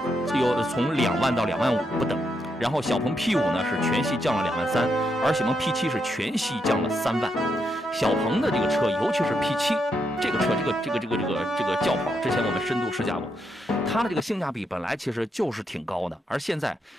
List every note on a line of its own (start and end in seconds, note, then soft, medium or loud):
0.00 0.93 C3 medium
0.00 0.26 C4 medium
0.00 0.25 C5 medium
0.04 0.94 F2 medium
0.04 0.94 F3 medium
0.04 0.95 A3 soft
0.04 0.95 F4 medium
0.27 0.72 D4 medium
0.27 0.71 D5 medium
0.73 0.87 E4 medium
0.73 0.84 E5 medium
0.94 0.98 F2 medium
0.94 1.87 D3 medium
0.94 1.03 F5 loud
0.98 1.88 F2 medium
0.98 1.88 F3 medium
0.98 1.88 A3 soft
0.98 1.89 E4 medium
0.98 1.05 F4 medium
1.05 1.12 E5 medium
1.10 1.33 F4 medium
1.10 1.31 F5 loud
1.31 1.54 E5 medium
1.36 1.57 E4 medium
1.55 1.80 D4 medium
1.55 1.78 D5 medium
1.78 2.58 E5 loud
1.82 2.60 E4 medium
1.90 2.81 E2 medium
1.90 2.80 D3 medium
1.90 2.81 E3 medium
1.90 2.81 G3 medium
1.90 2.82 B3 medium
1.94 2.82 E4 medium
2.84 3.75 B1 medium
2.84 3.75 B2 medium
2.84 3.74 D3 medium
2.84 3.75 A3 soft
2.84 3.76 B3 medium
2.84 3.76 F#4 medium
3.34 3.56 D4 medium
3.34 3.55 D5 loud
3.58 4.01 B3 medium
3.58 4.06 B4 loud
3.76 4.69 E2 medium
3.76 3.78 E3 medium
3.76 4.69 E3 medium
3.76 4.69 G#3 medium
3.76 4.69 B3 medium
3.80 4.70 G#4 medium
4.04 4.15 D4 medium
4.04 4.15 D5 medium
4.28 4.50 D4 medium
4.28 4.52 D5 loud
4.51 6.12 C4 medium
4.51 6.13 C5 loud
4.71 6.54 A1 medium
4.71 6.54 A2 medium
4.71 6.53 E3 medium
4.71 6.53 A3 medium
4.71 6.54 C4 medium
4.71 6.55 A4 medium
6.41 6.62 B3 medium
6.41 6.63 B4 medium
6.64 6.84 A1 medium
6.64 6.84 A2 medium
6.64 6.84 C#3 medium
6.64 6.84 A3 medium
6.64 6.84 B3 medium
6.64 6.75 C#4 medium
6.64 6.84 E4 medium
6.64 6.76 C#5 loud
6.90 7.11 E4 medium
6.90 7.13 E5 loud
7.13 7.34 F#4 medium
7.13 7.34 F#5 loud
7.34 7.54 E1 medium
7.34 7.54 E2 medium
7.34 7.54 C#3 soft
7.34 7.54 A3 soft
7.34 7.54 B3 soft
7.34 7.55 E4 medium
7.34 7.79 E4 medium
7.34 7.79 E5 loud
7.83 8.04 E4 medium
7.83 8.04 E5 medium
8.05 8.25 A1 medium
8.05 8.25 A2 medium
8.05 8.25 C#3 medium
8.05 8.25 A3 medium
8.05 8.25 B3 medium
8.05 8.27 C#4 medium
8.05 8.25 E4 medium
8.05 8.27 C#5 medium
8.29 8.51 B3 medium
8.29 8.51 B4 medium
8.34 8.40 B1 soft
8.39 8.46 C2 medium
8.45 8.52 C#2 medium
8.51 8.72 D2 medium
8.51 8.72 D3 medium
8.51 8.72 F#3 medium
8.51 8.72 A3 medium
8.51 9.89 D4 medium
8.51 8.72 F#4 medium
8.51 9.89 D5 loud
9.21 9.42 A1 medium
9.21 9.42 A2 medium
9.21 9.42 D3 medium
9.21 9.42 F#3 soft
9.21 9.42 A3 soft
9.21 9.42 F#4 medium
9.92 10.12 D2 medium
9.92 10.12 D3 medium
9.92 10.12 F#3 medium
9.92 10.13 A3 medium
9.92 10.13 F#4 medium
10.17 10.39 F#4 medium
10.17 10.41 F#5 loud
10.23 10.29 G#1 soft
10.28 10.34 A1 medium
10.34 10.40 A#1 medium
10.39 10.60 B1 medium
10.39 10.60 B2 medium
10.39 10.60 D3 medium
10.39 10.60 F#3 medium
10.39 10.60 B3 medium
10.39 10.84 E4 medium
10.39 10.60 F#4 medium
10.39 10.83 E5 loud
10.88 10.98 D4 medium
10.88 10.98 D5 loud
11.11 11.31 F#1 medium
11.11 11.30 F#2 medium
11.11 11.30 D3 medium
11.11 11.30 F#3 medium
11.11 11.30 B3 medium
11.11 11.22 B3 medium
11.11 11.30 F#4 medium
11.11 11.22 B4 medium
11.22 11.27 C#4 medium
11.22 11.27 C#5 medium
11.35 12.01 D4 medium
11.35 12.07 D5 loud
11.80 12.01 B1 medium
11.80 12.01 B2 medium
11.80 12.01 D3 medium
11.80 12.01 F#3 medium
11.80 12.01 B3 medium
11.80 12.01 F#4 medium
12.06 12.27 E4 medium
12.06 12.28 E5 medium
12.28 12.48 G#1 medium
12.28 12.48 G#2 medium
12.28 12.48 D3 medium
12.28 12.48 G#3 medium
12.28 12.48 B3 medium
12.28 12.48 F#4 medium
12.28 12.96 F#4 medium
12.28 12.96 F#5 loud
12.98 13.19 D1 medium
12.98 13.19 D2 medium
12.98 13.19 D3 medium
12.98 13.19 G#3 medium
12.98 13.19 B3 soft
12.98 13.19 F#4 medium
13.69 13.90 G#1 medium
13.69 13.89 G#2 medium
13.69 13.89 D3 medium
13.69 13.90 G#3 medium
13.69 13.89 B3 medium
13.69 13.90 F#4 medium
13.90 13.95 C#5 medium
13.97 14.07 B3 medium
13.97 14.08 B4 medium
14.17 14.20 A2 medium
14.17 14.20 A3 medium